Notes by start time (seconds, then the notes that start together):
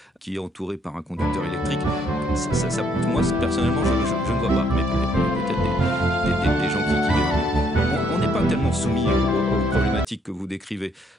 1.18 D2 D3 F#3 D4 F#4 B4
1.41 D4 A4
1.63 D2 F#3
1.84 D2 F#3 D4 D5
2.07 D2 F#3 A3 C5
2.28 D2 F#3 D4
2.50 E1 E2 E3 G3 B3 E4 B4
2.73 G3 A4
2.95 E1 E2 E3 G3 E4
3.17 E1 E2 G3 B3 G4
3.39 E1 E2 G3 E4
3.61 E1 E2 E3 G3
3.83 C2 C3 G3 C4 D5
4.05 C4 C5
4.27 C2 E3 G3
4.48 C2 G3 C4 E5
4.70 C2 G3 D5
4.92 C2 E3 G3 C4
5.13 F1 F2 F3 A3 C4 F4 A4 C5
5.36 A3 B4
5.58 F1 F2 F3 A3 F4
5.80 F1 F2 A3 C4 F5
6.01 F1 F2 A3 F4
6.23 F1 F2 F3 A3
6.44 D2 D3 A3 D4 F#4 A4 F#5
6.67 D4
6.88 D2 F#3 A3
7.10 D2 A3 D4 B5
7.31 D2 A3 A5
7.54 D2 F#3 A3 D4
7.75 E1 E2 E3 G3 B3 E4 G4 F#5
7.97 G3 E5
8.19 E1 E2 E3 G3 E4
8.41 E1 E2 G3 B3
8.62 E1 E2 G3 E4
8.84 E1 E2 E3 G3
9.06 C2 C3 G3 C4 D5
9.28 C4 C5
9.50 C2 E3 G3
9.72 C2 G3 C4 F#5
9.95 C2 G3 E5